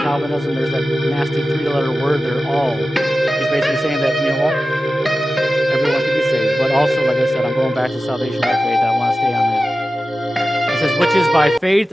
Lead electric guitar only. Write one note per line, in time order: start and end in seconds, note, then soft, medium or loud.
2.97 3.26 C5 loud
3.28 3.58 D#5 loud
3.62 4.54 D#5 loud
4.54 5.01 C5 loud
5.06 5.36 D#5 loud
5.37 5.83 C5 medium
5.85 7.73 C5 loud
8.44 9.66 G5 loud
9.66 10.31 F5 loud
10.36 10.66 F5 loud
10.69 10.98 D5 medium
11.02 11.58 A#4 loud